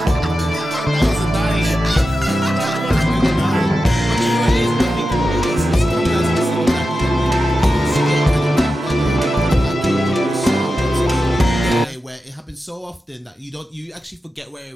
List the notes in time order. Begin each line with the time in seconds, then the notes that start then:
Already playing: E4 A4
0.05 D2 D3 D4, kick, closed hi-hat, shaker
0.10 D5
0.22 E2
0.38 D3, closed hi-hat
0.54 shaker
0.70 A3, closed hi-hat, shaker
0.74 C5
0.78 D5
0.87 D3 C5
1.01 A1 D3 D5, kick, snare, closed hi-hat, shaker
1.17 A1, shaker
1.33 A3, closed hi-hat
1.51 shaker
1.64 E4, closed hi-hat
1.95 C2 C3 C4 E4 G4 E5, kick, closed hi-hat, shaker
2.27 G2 E3, closed hi-hat
2.45 shaker
2.58 G3, closed hi-hat
2.90 A1 E3 C5, kick, high tom, shaker
3.07 high tom
3.22 G3, snare, shaker
3.38 C2, mid tom, shaker
3.53 E4 A4, floor tom
3.70 floor tom
3.84 A#1 A#2 C4 D4 A#4, kick, crash, shaker
4.03 shaker
4.16 A#2 D3, ride
4.34 shaker
4.47 D3 C5, kick, ride
4.65 shaker
4.79 A#1 A#3, snare, ride, shaker
5.10 A#1 D3, ride
5.16 A#4
5.26 G1
5.42 C4 D5, ride
5.58 E2, shaker
5.73 A1 A2 E4 E5 A5, kick, ride, shaker
5.92 shaker
6.05 E2 E3, ride
6.23 shaker
6.36 E3, ride
6.54 shaker
6.67 E2 A3 C5, snare, ride, shaker
6.99 C2 E3, ride
7.32 C4 A4, ride
7.41 A4 A#4
7.49 shaker
7.62 D2 D3 D4 A#4, kick, ride, shaker
7.80 shaker
7.92 D3 A3 C5, ride
8.02 A#4
8.07 C5
8.11 shaker
8.24 D3 D5, kick, ride
8.42 shaker
8.57 D2 A3 E5, snare, ride, shaker
8.87 D2 D3 D5, ride
9.05 C2
9.19 D4 D5, ride
9.27 E5
9.34 A1 D5, shaker
9.49 C2 C3 C4 G4 E5, kick, ride, shaker
9.83 G2 E3, ride
10.13 E3 D5, ride
10.30 shaker
10.44 G2 G3 C5, snare, ride, shaker
10.62 shaker
10.77 C2 E3, ride
10.93 shaker
11.07 C4 A4, ride, shaker
11.39 A#1 A#2 D4 A#4, kick, crash, shaker
11.56 shaker
11.70 A#2 D3, ride